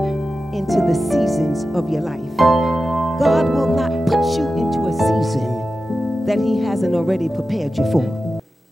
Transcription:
Already playing: D2 G4 D5 G5
0.68 F3 A3 D4 F5
0.72 F4 E5
0.80 F4 F5
1.10 F3 A3 D4 F4 D5
2.39 E2 C5 E5 A5 C6
3.25 E3 A3 C4 E4 G#4 B4 E5
3.68 E2
4.12 G#4 B4 G#5
4.55 E3 G#3 B3
4.99 A2 A4 C5 E5 A5
5.90 A3 C4
6.35 A3 C4 A4
6.83 C5
7.29 D5
7.78 A2 C5 E5
8.25 E3

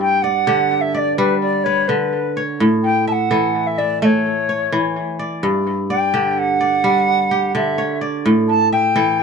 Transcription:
Already playing: G2 A3 D5
0.00 G5
0.22 D5 F#5
0.47 D3 G4
0.81 E5
0.93 D5 E5
0.98 D5
1.17 G3 B4
1.41 D5
1.64 B4 C#5
1.88 D3 B4
2.37 C#5
2.60 A2
2.84 G5
3.07 E5 A5
3.12 F#5
3.31 E3 A4
3.67 E5
3.78 D5 E5
4.02 A3 C#5 E5
4.49 C#5
4.72 E3
5.19 D5
5.43 G2
5.90 D5 G5
6.14 D3 G4
6.31 G5
6.39 F#5
6.61 D5
6.84 G3
7.31 G4
7.55 D3 E5
7.78 C#5
8.01 D5
8.26 A2
8.49 A5
8.72 E5 G5
8.96 E3 A4

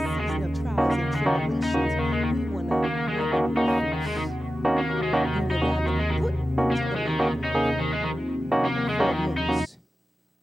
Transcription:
Already playing: D#2 C#3
0.05 D#3 A#3
0.18 G#3
0.29 D#3
0.78 A#3 C#4 D#4 F#4
0.91 A#3
1.15 G#3
1.26 D#3 A#3 C#4 D#4 F#4
1.39 D#3
1.64 D#4
1.74 A#3 C#4 D#4 F#4
1.99 D#3
2.12 G#3
2.23 D#3
2.71 A#3 C#4 D#4 F#4
2.85 A#3
3.09 G#3
3.20 D#3
3.33 D#3 A#3 C#4 D#4 F#4
3.57 A#3 C#4 D#4 F#4
3.68 A#3 C#4 D#4 F#4
3.92 C3 D#3 F#4
4.06 G#3
4.16 D#3
4.65 A#3 C#4 D#4 F#4
4.78 A#3
5.02 G#3
5.13 D#3 A#3 C#4 D#4 F#4
5.27 D#3
5.51 D#4
5.61 A#3 C#4 D#4 F#4
5.86 D#3
5.99 G#3
6.10 D#3
6.58 A#3 C#4 D#4 F#4
6.71 A#3
6.96 G#3
7.07 D#3
7.20 D#3 A#3 C#4 D#4 F#4
7.44 D#4
7.55 A#3 C#4 D#4 G#4
7.79 D#3 F3
7.92 G#3
8.03 D#3
8.51 A#3 C#4 D#4 F#4
8.65 A#3
8.89 G#3
9.00 D#3 A#3 C#4 D#4 F#4
9.13 D#3
9.37 D#4
9.49 A#3 C#4 D#4 F#4

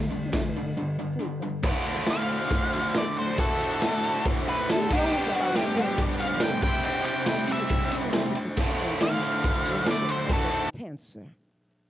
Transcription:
0.10 G2 D3
0.32 G2 D3, kick, snare, crash
0.56 G2 D3
0.77 G2 D3
0.99 G2 D3
1.19 G2 D3
1.42 G2 D3
1.63 D2 A2 D3 A3, kick, crash
1.67 F#4
1.86 ride
2.07 F5, snare, ride
2.29 ride
2.51 kick, ride
2.73 ride
2.95 D5, snare, ride
3.17 C5, ride
3.37 D2 A2 D3 A3 A4, kick, ride
3.41 F#4
3.60 ride
3.82 snare, ride
4.04 ride
4.26 kick, ride
4.48 B4, ride
4.70 A4, snare, ride
4.90 G2 D3 G3 B3 D4 G4, kick, crash
4.94 G4
5.13 G4
5.35 F#4, ride
5.56 G4, snare, ride
5.77 G4, ride
5.98 kick, ride
6.19 F5, ride
6.40 G5, snare, ride
6.62 C3 G3 C4 G5, kick, ride
6.66 E4 G4 C5
6.83 G5, ride
7.05 G5, ride
7.26 G5, snare, ride
7.47 ride
7.52 E5
7.69 kick, ride
7.92 ride
8.13 snare, ride
8.35 ride
8.57 D2 A2 D3, kick, crash
8.61 A3 F#4
8.79 ride
9.01 F5, snare, ride
9.22 ride
9.44 kick, ride
9.65 ride
9.86 snare, ride
9.91 D5
10.08 C5, ride
10.28 D2 A2 D3 A3, kick, ride
10.33 F#4 A4
10.51 ride

